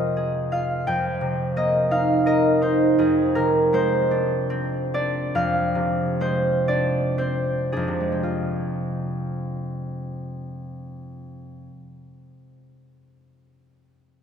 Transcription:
0.00 0.86 F2 soft
0.00 0.89 C3 soft
0.00 0.14 F3 soft
0.00 0.89 G#3 soft
0.00 0.52 F4 soft
0.00 2.61 C5 soft
0.00 1.24 D#5 medium
0.00 0.17 F5 soft
0.17 0.89 G#4 soft
0.52 0.89 F4 soft
0.52 0.89 F5 soft
0.87 2.97 F2 soft
0.87 3.01 G5 medium
1.21 3.00 C3 soft
1.56 3.01 A#3 soft
1.56 2.25 D#5 medium
1.91 2.60 D#4 soft
1.91 2.51 F5 medium
2.26 3.01 A#4 soft
2.26 3.01 D#5 medium
2.62 3.00 D#4 soft
2.62 3.73 C5 medium
2.99 5.34 F2 soft
2.99 6.89 G#4 soft
3.35 5.74 C3 soft
3.35 3.99 A#4 medium
3.73 6.20 G#3 soft
3.73 6.20 C5 medium
4.11 4.93 D4 soft
4.50 7.17 C4 soft
4.94 6.68 D4 soft
4.94 6.67 D5 medium
5.35 7.75 F2 soft
5.35 9.25 F5 medium
5.75 7.87 C3 soft
6.21 7.99 G#3 soft
6.21 7.17 C5 medium
6.68 7.72 D4 soft
6.68 8.26 D5 medium
7.18 8.11 C4 soft
7.18 11.08 C5 soft
7.72 8.26 D4 soft
7.72 11.62 G#4 soft
7.77 11.67 F2 soft
7.88 11.78 C3 soft
8.00 11.45 G#3 soft
8.12 11.50 C4 soft
8.23 11.61 F4 soft

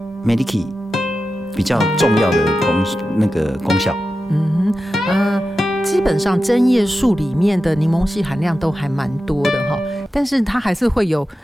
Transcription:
0.00 10.06 G3 soft
0.00 0.99 D5 medium
0.94 2.61 C5 medium
1.80 2.46 A#4 medium
2.00 2.23 G#4 medium
2.17 2.38 G4 medium
2.32 4.29 G#4 medium
2.47 3.69 A#4 medium
2.62 4.33 C5 medium
3.70 5.54 A#4 medium
4.94 6.54 D5 medium
5.59 8.70 G4 medium
9.45 10.06 D5 medium

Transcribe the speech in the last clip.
Medicae 比较重要的功、啊、那个功效。嗯哼，呃，基本上针叶树里面的柠檬烯含量都还蛮多的哈，但是它还是会有